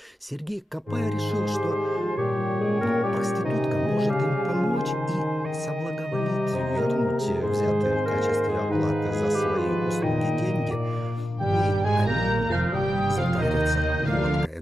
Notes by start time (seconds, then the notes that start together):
0.86 G#2 D#3 D#4 C5 G#5
1.08 D#3
1.30 G#3 D#4 G#4
1.52 G3 G4 C5
1.74 D#4
1.95 F3 F4 C5
2.17 A#2 G3 G4 C#5 G5
2.38 G3
2.59 G#3 C#4 G#4
2.81 A#3 A#4 C#5
3.02 G3 G4 A#4
3.23 C#5
3.44 C3 D#3 D#4 D#5 G#5
3.66 G#3
3.87 G#3 D#4 G#4
4.09 C#3 G3 G4 F5
4.31 C#4
4.53 F3 F4 G#4
4.76 D#3 D#4 C5
4.99 D#4
5.22 D#4 G#4
5.44 D#3 D#5 G5
5.67 D#4
5.89 D#4 G4
6.11 C3 G3 G4 A#5
6.34 G3
6.55 C4 D#4 C5
6.77 A#3 A#4
6.99 C5
7.20 G#3 G#4 A#4
7.42 G#2 G#3 G#4 C5 G#5
7.63 D#3
7.83 C4 D#4 C5
8.05 A#3 G#4 A#4
8.27 C5
8.49 G#3 G#4
8.69 G#2 D#3 D#4 B4 F5
9.12 G#3 F4 G#4
9.34 G3 G4 G#4
9.57 F3 F4 B4
9.80 G#4
10.02 A#2 D#3 D#4 D#5 G5
10.26 A#3
10.49 D#4 G4
10.71 A#2 D5 F5
10.95 A#3
11.17 D4 F4
11.40 G1 G2 D#3 G3 G4 G5
11.63 D#4
11.84 G#1 G#2 G#3 G#4 A#4 G#5
12.06 A#1 A#2 A#3 A#4 D#5 A#5 G6
12.50 F1 F2 F3 F4 G4 F5
12.72 G1 G2 C3 G3 G4 G5 D#6
12.94 A#3
13.16 F1 F2 F3 F4 G4 F5
13.39 D#2 D#3 D#4 A#4 D#5 G6
13.61 G4
13.83 A#3
14.04 D2 D3 F3 A#3 D4 F4 A#4 F5 F6
14.28 A#3